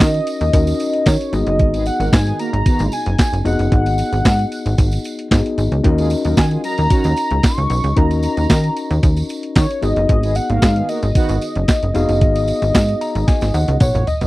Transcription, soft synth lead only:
0.00 1.09 D#5 loud
1.07 1.35 C#5 loud
1.34 1.86 D#5 loud
1.87 2.14 F#5 loud
2.13 2.39 G#5 loud
2.40 2.94 A#5 loud
2.93 3.45 G#5 loud
3.46 5.54 F#5 loud
6.38 6.50 G#5 medium
6.65 7.46 A#5 loud
7.44 7.99 C#6 loud
7.97 8.24 A#5 loud
8.24 9.26 A#5 loud
9.56 9.84 C#5 loud
9.83 10.37 D#5 loud
10.36 10.51 F#5 loud
10.50 10.90 F5 loud
10.89 11.02 D#5 loud
11.03 13.77 D#5 loud
13.81 14.09 C#5 loud
14.07 14.26 D#5 loud

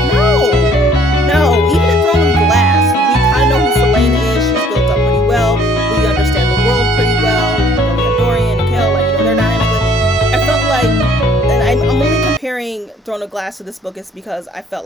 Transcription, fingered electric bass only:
0.12 0.38 B1 loud
0.53 0.70 B1 loud
0.73 0.90 B1 medium
0.93 1.27 C#2 medium
1.34 1.68 E2 loud
1.73 1.99 E2 loud
2.14 2.31 E2 loud
2.34 2.51 E2 medium
2.54 2.88 F#2 medium
3.15 3.32 B1 loud
3.36 3.61 B1 medium
3.76 3.92 B1 medium
3.96 4.16 C#2 medium
4.16 4.50 B1 medium
4.76 4.93 B1 medium
4.96 5.13 B1 medium
5.16 5.33 G#1 medium
5.37 5.94 A1 medium
5.97 6.14 B1 medium
6.17 6.34 C#2 medium
6.37 6.54 B1 loud
6.57 6.74 B1 loud
6.77 6.95 G#1 medium
6.97 7.55 A1 medium
7.58 7.75 B1 medium
7.78 8.13 A1 medium
8.18 8.36 A1 medium
8.39 8.56 A1 medium
8.59 9.20 F#1 medium
9.20 9.37 G#1 medium
9.40 9.57 A1 medium
9.61 9.78 A1 loud
9.81 9.98 A1 medium
10.01 10.18 F#1 medium
10.21 10.79 G#1 medium
10.82 10.99 A1 medium
11.02 11.19 B1 medium
11.22 11.40 B1 medium
11.43 11.60 B1 medium
11.63 11.80 G#1 medium
11.83 12.37 A1 medium

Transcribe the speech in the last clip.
No. No, even in mm-hmm. Throne of Glass, we kind of know who Celaena is. She's built up pretty well. We understand the world pretty well. You know, we have Dorian and Chaol, and you know their dynamic. Like, I felt like, and I'm I'm only comparing Throne of Glass to this book is because I felt